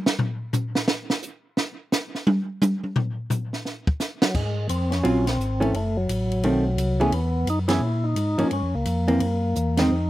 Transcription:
0.06 snare
0.19 floor tom
0.53 floor tom, hi-hat pedal
0.75 snare
0.88 snare
1.10 snare
1.22 hi-hat pedal
1.57 snare
1.92 snare, hi-hat pedal
2.15 snare
2.27 high tom
2.62 hi-hat pedal, high tom
2.84 high tom
2.96 floor tom
3.30 floor tom, hi-hat pedal
3.53 snare
3.65 snare
3.87 kick
4.00 snare, hi-hat pedal
4.22 tonewheel organ F#3, snare
4.35 tonewheel organ G#2 G#3, kick, crash
4.69 tonewheel organ F2 C4, hi-hat pedal, ride
4.90 tonewheel organ C#4, snare, ride
5.03 tonewheel organ A#1, hollow-body jazz guitar F#3 C4 F4, ride
5.27 tonewheel organ C4, snare, ride
5.38 tonewheel organ G#1, hi-hat pedal
5.60 hollow-body jazz guitar E3 A3 C#4, ride
5.73 tonewheel organ F#1 A3, ride
5.97 tonewheel organ F#3
6.09 tonewheel organ A1, hi-hat pedal, ride
6.32 ride
6.43 tonewheel organ B1, hollow-body jazz guitar D#3 A3 C4, ride
6.77 tonewheel organ C2, hi-hat pedal, ride
7.00 hollow-body jazz guitar E3 B3 C#4 G#4, tonewheel organ A3, ride
7.11 tonewheel organ E2 B3, ride
7.46 tonewheel organ F#2 D#4, hi-hat pedal, ride
7.68 hollow-body jazz guitar E3 B3 C#4 G#4, tonewheel organ E4, snare, ride
7.80 tonewheel organ A#2
8.04 tonewheel organ D#4
8.15 tonewheel organ G#2, hi-hat pedal, ride
8.38 tonewheel organ G#2, hollow-body jazz guitar F3 A#3 C#4, ride
8.51 tonewheel organ G2 C#4, ride
8.62 tonewheel organ F2
8.74 tonewheel organ C#2 A#3
8.85 tonewheel organ F2, hi-hat pedal, ride
9.08 hollow-body jazz guitar E3 A#3 C4, ride
9.20 tonewheel organ F#2, ride
9.55 tonewheel organ E2, hi-hat pedal
9.77 hollow-body jazz guitar D#3 G#3 C4, tonewheel organ D#4, snare, ride
9.91 tonewheel organ F2

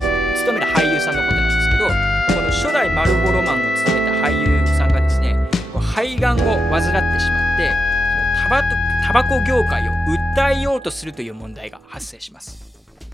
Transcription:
0.00 analog synth bass E1, upright piano E3 B3 F#4 G4 D5, muted trumpet D5, kick, closed hi-hat
0.38 closed hi-hat
0.59 muted trumpet E5
0.75 upright piano E3 B3 E4 G4 D5, muted trumpet G5, snare, clap, closed hi-hat
1.12 analog synth bass A1, muted trumpet F#5, closed hi-hat
1.31 analog synth bass A1, kick
1.50 closed hi-hat
1.71 kick
1.89 analog synth bass G1, muted trumpet F5, kick, closed hi-hat
2.27 analog synth bass E1, upright piano E3 B3 F4 G#4 D5, snare, clap, closed hi-hat
2.49 analog synth bass F1, kick
2.67 muted trumpet E5, closed hi-hat
2.88 analog synth bass E1
3.05 analog synth bass A1, upright piano A2 A3 C4 G4 B4, kick, closed hi-hat
3.26 closed hi-hat
3.46 closed hi-hat
3.85 upright piano A2 A3 C4 G4 A4, snare, clap, closed hi-hat
4.25 analog synth bass D2, closed hi-hat
4.46 analog synth bass D2, kick
4.66 closed hi-hat
4.90 kick
5.10 analog synth bass C2, closed hi-hat
5.52 analog synth bass A1, snare, clap, closed hi-hat
5.75 analog synth bass A1
5.96 closed hi-hat
6.18 analog synth bass B1, kick
6.35 analog synth bass E1, upright piano E3 B3 D4, kick, ride
6.39 upright piano F4 G#4, muted trumpet G#5
7.70 cross-stick

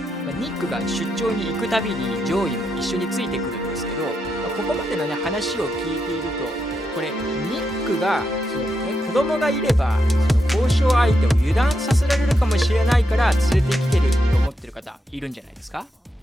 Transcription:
Already playing: ambient pad C4
0.03 ambient pad G3 F4 A#4
3.25 ambient pad D4 F4 A4 A#4
6.47 ambient pad A3 E4 G4 C5
9.69 808-style bass D2, ambient pad D4 F4, kick, closed hi-hat
10.10 closed hi-hat
10.30 808-style bass D2, kick, closed hi-hat
10.50 clap, closed hi-hat
10.70 808-style bass D2, closed hi-hat
10.90 closed hi-hat
11.10 808-style bass D2
11.30 808-style bass D2, kick, closed hi-hat
11.51 808-style bass C2
11.71 closed hi-hat
11.91 808-style bass D2, kick, closed hi-hat
12.11 808-style bass C2, clap, closed hi-hat
12.31 808-style bass D2, kick, closed hi-hat
12.51 closed hi-hat
12.62 cross-stick
12.91 808-style bass C2, ambient pad A#3 G4, kick, closed hi-hat
13.32 closed hi-hat
13.52 808-style bass C3, kick, closed hi-hat
13.72 clap, closed hi-hat
13.92 808-style bass C2, closed hi-hat
14.12 closed hi-hat
14.33 808-style bass C2

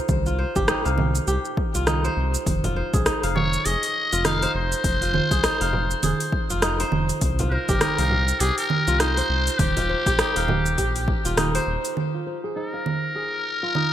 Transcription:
Already playing: kora D#4 F4 G4 C5
0.09 analog synth bass C2, kick, low conga, shaker
0.26 kora F4, shaker
0.39 kora C5
0.56 analog synth bass G1, kora G4, kick, frame drum, shaker
0.68 kora D#4, cross-stick, shaker
0.85 analog synth bass C2, kora F5, shaker
0.98 low conga, frame drum
1.15 shaker
1.28 analog synth bass C2, kora G4, shaker
1.45 shaker
1.57 kick
1.75 analog synth bass C2, kora F4, shaker
1.87 kora D#4, cross-stick, low conga, shaker
2.04 kora C5, shaker
2.17 analog synth bass C2
2.34 shaker
2.47 analog synth bass F1, kick, open hi-hat, low conga, shaker
2.64 kora F4, open hi-hat, frame drum, shaker
2.76 kora C5
2.94 analog synth bass C2, kora G#4, kick, open hi-hat, frame drum, shaker
3.06 kora D#4, cross-stick, open hi-hat, shaker
3.23 analog synth bass F1, kora F5, open hi-hat, shaker
3.36 muted trumpet C#5, low conga, frame drum
3.53 shaker
3.65 analog synth bass F1, kora G#4, muted trumpet D#5, open hi-hat, shaker
3.83 open hi-hat, shaker
4.13 analog synth bass F1, kora F4, shaker
4.25 kora D#4, muted trumpet F5, cross-stick, open hi-hat, low conga, shaker
4.42 kora C5, open hi-hat, shaker
4.55 analog synth bass F1, muted trumpet C5
4.72 open hi-hat, shaker
4.84 analog synth bass F1, kick, open hi-hat, shaker
5.02 kora F4, open hi-hat, shaker
5.14 kora C5, low conga
5.31 analog synth bass C2, kora G#4, kick, open hi-hat, shaker
5.44 kora D#4, cross-stick, open hi-hat, shaker
5.61 analog synth bass F1, kora F5, open hi-hat, shaker
5.73 frame drum
5.91 shaker
6.03 analog synth bass F1, kora G#4, open hi-hat, low conga, shaker
6.20 open hi-hat, shaker
6.33 kick
6.50 analog synth bass F1, kora F4, shaker
6.62 kora D#4, cross-stick, open hi-hat, shaker
6.80 kora C5, open hi-hat, shaker
6.92 analog synth bass F1, low conga
7.09 open hi-hat, shaker
7.21 analog synth bass C2, kick, open hi-hat, shaker
7.39 kora F4, open hi-hat, frame drum, shaker
7.51 muted trumpet A#4, kora C5
7.69 analog synth bass G1, kora G4, kick, open hi-hat, frame drum, shaker
7.81 kora D#4, cross-stick, open hi-hat, low conga, shaker
7.98 analog synth bass C2, kora F5, open hi-hat, shaker
8.11 frame drum
8.28 shaker
8.40 analog synth bass C2, kora G4, muted trumpet G#4, open hi-hat, shaker
8.58 muted trumpet A#4, open hi-hat, shaker
8.70 low conga
8.88 analog synth bass C2, kora F4, shaker
9.00 kora D#4, muted trumpet C5, cross-stick, open hi-hat, shaker
9.17 kora C5, open hi-hat, shaker
9.29 analog synth bass C2
9.47 open hi-hat, shaker
9.59 analog synth bass D#1, muted trumpet G4, kick, open hi-hat, low conga, shaker
9.77 kora F4, open hi-hat, frame drum, shaker
9.89 kora C5
10.06 analog synth bass A#1, kora G4, kick, cross-stick, open hi-hat, shaker
10.19 kora D#4, cross-stick, open hi-hat, shaker
10.36 analog synth bass D#1, kora F5, open hi-hat, shaker
10.48 low conga, frame drum
10.66 shaker
10.78 analog synth bass A#1, kora G4, kick, open hi-hat, shaker
10.96 open hi-hat, shaker
11.08 kick
11.25 analog synth bass D#1, kora F4, open hi-hat, shaker
11.37 kora D#4, cross-stick, open hi-hat, low conga, shaker
11.55 kora C5, open hi-hat, shaker
11.67 analog synth bass D#1
11.85 open hi-hat, shaker
11.97 low conga
12.14 kora F4
12.27 kora C5
12.44 kora G#4
12.56 kora D#4, muted trumpet A#4
12.74 kora F5
12.86 low conga
13.15 kora G#4
13.63 kora F4
13.75 kora D#4, low conga

